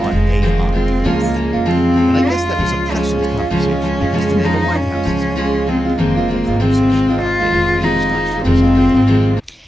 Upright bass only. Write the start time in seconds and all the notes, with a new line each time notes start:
0.13 F1
1.05 C#2
1.55 F2
2.59 C#2
3.52 C#2
4.01 F2
5.06 C#2
5.99 F1
6.48 G#1
7.53 F1
8.45 F1
8.94 G#1